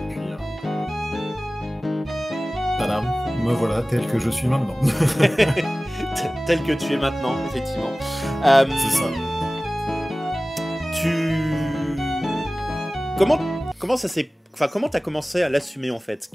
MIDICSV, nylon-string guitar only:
0, 0, Header, 1, 2, 480
1, 0, Start_track
1, 0, Tempo, 474308
1, 398, Time_signature, 7, 3, 24, 8
1, 6876, Tempo, 470219
1, 13944, End_track
2, 0, Start_track
2, 0, Title_t, "Nylon-string guitar"
2, 0, Program_c, 0, 24
2, 0, Note_on_c, 0, 51, 53
2, 0, Note_on_c, 0, 56, 47
2, 0, Note_on_c, 0, 60, 51
2, 0, Note_on_c, 0, 63, 64
2, 131, Note_off_c, 0, 51, 0
2, 132, Note_off_c, 0, 56, 0
2, 134, Note_off_c, 0, 60, 0
2, 138, Note_off_c, 0, 63, 0
2, 154, Note_on_c, 0, 51, 76
2, 160, Note_on_c, 0, 56, 66
2, 166, Note_on_c, 0, 60, 59
2, 175, Note_on_c, 0, 63, 76
2, 346, Note_off_c, 0, 51, 0
2, 349, Note_off_c, 0, 56, 0
2, 352, Note_off_c, 0, 60, 0
2, 357, Note_off_c, 0, 63, 0
2, 638, Note_on_c, 0, 51, 66
2, 647, Note_on_c, 0, 56, 60
2, 654, Note_on_c, 0, 60, 57
2, 666, Note_on_c, 0, 63, 72
2, 834, Note_off_c, 0, 51, 0
2, 838, Note_off_c, 0, 56, 0
2, 842, Note_off_c, 0, 60, 0
2, 848, Note_off_c, 0, 63, 0
2, 1135, Note_on_c, 0, 51, 60
2, 1137, Note_on_c, 0, 56, 51
2, 1148, Note_on_c, 0, 60, 54
2, 1149, Note_on_c, 0, 63, 59
2, 1327, Note_off_c, 0, 56, 0
2, 1328, Note_off_c, 0, 51, 0
2, 1333, Note_off_c, 0, 63, 0
2, 1334, Note_off_c, 0, 60, 0
2, 1625, Note_on_c, 0, 51, 51
2, 1632, Note_on_c, 0, 56, 48
2, 1635, Note_on_c, 0, 60, 52
2, 1646, Note_on_c, 0, 63, 63
2, 1809, Note_off_c, 0, 51, 0
2, 1813, Note_off_c, 0, 56, 0
2, 1813, Note_off_c, 0, 60, 0
2, 1819, Note_off_c, 0, 63, 0
2, 1849, Note_on_c, 0, 51, 77
2, 1855, Note_on_c, 0, 56, 71
2, 1857, Note_on_c, 0, 60, 66
2, 1871, Note_on_c, 0, 63, 85
2, 2036, Note_off_c, 0, 51, 0
2, 2038, Note_off_c, 0, 56, 0
2, 2039, Note_off_c, 0, 60, 0
2, 2047, Note_off_c, 0, 63, 0
2, 2326, Note_on_c, 0, 52, 57
2, 2332, Note_on_c, 0, 56, 53
2, 2337, Note_on_c, 0, 61, 59
2, 2344, Note_on_c, 0, 64, 69
2, 2520, Note_off_c, 0, 52, 0
2, 2523, Note_off_c, 0, 56, 0
2, 2525, Note_off_c, 0, 61, 0
2, 2529, Note_off_c, 0, 64, 0
2, 2810, Note_on_c, 0, 52, 65
2, 2818, Note_on_c, 0, 56, 48
2, 2820, Note_on_c, 0, 61, 54
2, 2829, Note_on_c, 0, 64, 59
2, 3007, Note_off_c, 0, 52, 0
2, 3009, Note_off_c, 0, 56, 0
2, 3012, Note_off_c, 0, 61, 0
2, 3016, Note_off_c, 0, 64, 0
2, 3287, Note_on_c, 0, 52, 58
2, 3292, Note_on_c, 0, 56, 56
2, 3302, Note_on_c, 0, 61, 58
2, 3311, Note_on_c, 0, 64, 75
2, 3481, Note_off_c, 0, 52, 0
2, 3484, Note_off_c, 0, 56, 0
2, 3489, Note_off_c, 0, 61, 0
2, 3493, Note_off_c, 0, 64, 0
2, 3522, Note_on_c, 0, 52, 66
2, 3532, Note_on_c, 0, 61, 60
2, 3534, Note_on_c, 0, 56, 53
2, 3538, Note_on_c, 0, 64, 78
2, 3713, Note_off_c, 0, 52, 0
2, 3717, Note_off_c, 0, 61, 0
2, 3719, Note_off_c, 0, 56, 0
2, 3721, Note_off_c, 0, 64, 0
2, 4014, Note_on_c, 0, 51, 62
2, 4015, Note_on_c, 0, 56, 55
2, 4023, Note_on_c, 0, 60, 59
2, 4026, Note_on_c, 0, 63, 67
2, 4204, Note_off_c, 0, 51, 0
2, 4204, Note_off_c, 0, 56, 0
2, 4209, Note_off_c, 0, 60, 0
2, 4209, Note_off_c, 0, 63, 0
2, 4492, Note_on_c, 0, 51, 54
2, 4497, Note_on_c, 0, 56, 50
2, 4501, Note_on_c, 0, 60, 48
2, 4510, Note_on_c, 0, 63, 61
2, 4688, Note_off_c, 0, 51, 0
2, 4688, Note_off_c, 0, 56, 0
2, 4692, Note_off_c, 0, 60, 0
2, 4696, Note_off_c, 0, 63, 0
2, 4974, Note_on_c, 0, 51, 54
2, 4981, Note_on_c, 0, 56, 44
2, 4982, Note_on_c, 0, 60, 44
2, 4996, Note_on_c, 0, 63, 68
2, 5165, Note_off_c, 0, 51, 0
2, 5166, Note_off_c, 0, 56, 0
2, 5168, Note_off_c, 0, 60, 0
2, 5175, Note_off_c, 0, 63, 0
2, 5204, Note_on_c, 0, 51, 76
2, 5207, Note_on_c, 0, 56, 67
2, 5214, Note_on_c, 0, 60, 59
2, 5223, Note_on_c, 0, 63, 75
2, 5393, Note_off_c, 0, 51, 0
2, 5395, Note_off_c, 0, 56, 0
2, 5397, Note_off_c, 0, 60, 0
2, 5403, Note_off_c, 0, 63, 0
2, 5684, Note_on_c, 0, 52, 63
2, 5697, Note_on_c, 0, 56, 55
2, 5703, Note_on_c, 0, 61, 56
2, 5704, Note_on_c, 0, 64, 66
2, 5878, Note_off_c, 0, 52, 0
2, 5885, Note_off_c, 0, 56, 0
2, 5887, Note_off_c, 0, 61, 0
2, 5887, Note_off_c, 0, 64, 0
2, 6182, Note_on_c, 0, 52, 53
2, 6186, Note_on_c, 0, 56, 54
2, 6192, Note_on_c, 0, 61, 51
2, 6198, Note_on_c, 0, 64, 64
2, 6370, Note_off_c, 0, 52, 0
2, 6372, Note_off_c, 0, 56, 0
2, 6376, Note_off_c, 0, 61, 0
2, 6377, Note_off_c, 0, 64, 0
2, 6667, Note_on_c, 0, 52, 59
2, 6670, Note_on_c, 0, 56, 50
2, 6677, Note_on_c, 0, 61, 53
2, 6686, Note_on_c, 0, 64, 68
2, 6848, Note_off_c, 0, 52, 0
2, 6848, Note_off_c, 0, 56, 0
2, 6853, Note_off_c, 0, 61, 0
2, 6857, Note_off_c, 0, 64, 0
2, 6880, Note_on_c, 0, 52, 63
2, 6885, Note_on_c, 0, 56, 61
2, 6894, Note_on_c, 0, 61, 61
2, 6907, Note_on_c, 0, 64, 64
2, 7070, Note_off_c, 0, 52, 0
2, 7072, Note_off_c, 0, 56, 0
2, 7077, Note_off_c, 0, 61, 0
2, 7083, Note_off_c, 0, 64, 0
2, 7364, Note_on_c, 0, 52, 66
2, 7371, Note_on_c, 0, 56, 62
2, 7376, Note_on_c, 0, 61, 54
2, 7382, Note_on_c, 0, 64, 67
2, 7558, Note_off_c, 0, 52, 0
2, 7561, Note_off_c, 0, 56, 0
2, 7564, Note_off_c, 0, 61, 0
2, 7567, Note_off_c, 0, 64, 0
2, 7862, Note_on_c, 0, 56, 50
2, 7867, Note_on_c, 0, 52, 53
2, 7877, Note_on_c, 0, 61, 54
2, 7883, Note_on_c, 0, 64, 56
2, 8052, Note_off_c, 0, 56, 0
2, 8055, Note_off_c, 0, 52, 0
2, 8060, Note_off_c, 0, 61, 0
2, 8063, Note_off_c, 0, 64, 0
2, 8332, Note_on_c, 0, 52, 55
2, 8336, Note_on_c, 0, 56, 57
2, 8341, Note_on_c, 0, 61, 50
2, 8352, Note_on_c, 0, 64, 67
2, 8524, Note_off_c, 0, 52, 0
2, 8526, Note_off_c, 0, 56, 0
2, 8528, Note_off_c, 0, 61, 0
2, 8534, Note_off_c, 0, 64, 0
2, 8555, Note_on_c, 0, 52, 72
2, 8560, Note_on_c, 0, 56, 59
2, 8565, Note_on_c, 0, 61, 55
2, 8565, Note_on_c, 0, 64, 76
2, 8750, Note_off_c, 0, 52, 0
2, 8753, Note_off_c, 0, 56, 0
2, 8753, Note_off_c, 0, 61, 0
2, 8755, Note_off_c, 0, 64, 0
2, 9045, Note_on_c, 0, 52, 71
2, 9051, Note_on_c, 0, 57, 60
2, 9059, Note_on_c, 0, 61, 61
2, 9063, Note_on_c, 0, 64, 80
2, 9240, Note_off_c, 0, 52, 0
2, 9244, Note_off_c, 0, 57, 0
2, 9248, Note_off_c, 0, 61, 0
2, 9249, Note_off_c, 0, 64, 0
2, 9545, Note_on_c, 0, 52, 64
2, 9551, Note_on_c, 0, 57, 51
2, 9552, Note_on_c, 0, 61, 55
2, 9558, Note_on_c, 0, 64, 58
2, 9736, Note_off_c, 0, 52, 0
2, 9737, Note_off_c, 0, 57, 0
2, 9737, Note_off_c, 0, 61, 0
2, 9742, Note_off_c, 0, 64, 0
2, 10015, Note_on_c, 0, 52, 63
2, 10019, Note_on_c, 0, 57, 59
2, 10023, Note_on_c, 0, 61, 53
2, 10034, Note_on_c, 0, 64, 63
2, 10206, Note_off_c, 0, 52, 0
2, 10209, Note_off_c, 0, 57, 0
2, 10209, Note_off_c, 0, 61, 0
2, 10216, Note_off_c, 0, 64, 0
2, 10240, Note_on_c, 0, 52, 61
2, 10250, Note_on_c, 0, 57, 58
2, 10256, Note_on_c, 0, 61, 57
2, 10263, Note_on_c, 0, 64, 71
2, 10433, Note_off_c, 0, 52, 0
2, 10438, Note_off_c, 0, 57, 0
2, 10441, Note_off_c, 0, 61, 0
2, 10444, Note_off_c, 0, 64, 0
2, 10728, Note_on_c, 0, 52, 69
2, 10736, Note_on_c, 0, 57, 61
2, 10738, Note_on_c, 0, 61, 53
2, 10743, Note_on_c, 0, 64, 68
2, 10923, Note_off_c, 0, 52, 0
2, 10924, Note_off_c, 0, 57, 0
2, 10927, Note_off_c, 0, 61, 0
2, 10930, Note_off_c, 0, 64, 0
2, 11209, Note_on_c, 0, 52, 55
2, 11217, Note_on_c, 0, 57, 52
2, 11221, Note_on_c, 0, 61, 55
2, 11228, Note_on_c, 0, 64, 60
2, 11407, Note_off_c, 0, 52, 0
2, 11409, Note_off_c, 0, 57, 0
2, 11413, Note_off_c, 0, 61, 0
2, 11416, Note_off_c, 0, 64, 0
2, 11695, Note_on_c, 0, 52, 55
2, 11700, Note_on_c, 0, 57, 48
2, 11703, Note_on_c, 0, 61, 54
2, 11709, Note_on_c, 0, 64, 64
2, 11885, Note_off_c, 0, 52, 0
2, 11886, Note_off_c, 0, 57, 0
2, 11889, Note_off_c, 0, 61, 0
2, 11892, Note_off_c, 0, 64, 0
2, 11925, Note_on_c, 0, 52, 66
2, 11927, Note_on_c, 0, 61, 54
2, 11930, Note_on_c, 0, 57, 53
2, 11937, Note_on_c, 0, 64, 59
2, 12114, Note_off_c, 0, 52, 0
2, 12115, Note_off_c, 0, 61, 0
2, 12117, Note_off_c, 0, 57, 0
2, 12118, Note_off_c, 0, 64, 0
2, 12410, Note_on_c, 0, 52, 66
2, 12424, Note_on_c, 0, 56, 60
2, 12429, Note_on_c, 0, 61, 57
2, 12435, Note_on_c, 0, 64, 65
2, 12602, Note_off_c, 0, 52, 0
2, 12609, Note_off_c, 0, 56, 0
2, 12610, Note_off_c, 0, 61, 0
2, 12614, Note_off_c, 0, 64, 0
2, 12886, Note_on_c, 0, 52, 56
2, 12896, Note_on_c, 0, 56, 46
2, 12899, Note_on_c, 0, 61, 52
2, 12903, Note_on_c, 0, 64, 62
2, 13083, Note_off_c, 0, 52, 0
2, 13088, Note_off_c, 0, 56, 0
2, 13089, Note_off_c, 0, 61, 0
2, 13090, Note_off_c, 0, 64, 0
2, 13375, Note_on_c, 0, 52, 58
2, 13378, Note_on_c, 0, 56, 52
2, 13383, Note_on_c, 0, 61, 54
2, 13388, Note_on_c, 0, 64, 62
2, 13563, Note_off_c, 0, 52, 0
2, 13564, Note_off_c, 0, 56, 0
2, 13567, Note_off_c, 0, 61, 0
2, 13569, Note_off_c, 0, 64, 0
2, 13600, Note_on_c, 0, 52, 70
2, 13606, Note_on_c, 0, 56, 58
2, 13613, Note_on_c, 0, 61, 65
2, 13620, Note_on_c, 0, 64, 71
2, 13789, Note_off_c, 0, 52, 0
2, 13792, Note_off_c, 0, 56, 0
2, 13796, Note_off_c, 0, 61, 0
2, 13799, Note_off_c, 0, 64, 0
2, 13944, End_track
0, 0, End_of_file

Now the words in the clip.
puis. Tadam, me voilà tel que je suis maintenant. tel que tu es maintenant, effectivement. C'est ça tu comment comment ça s'est enfin comment t'as commencé à l'assumer en fait?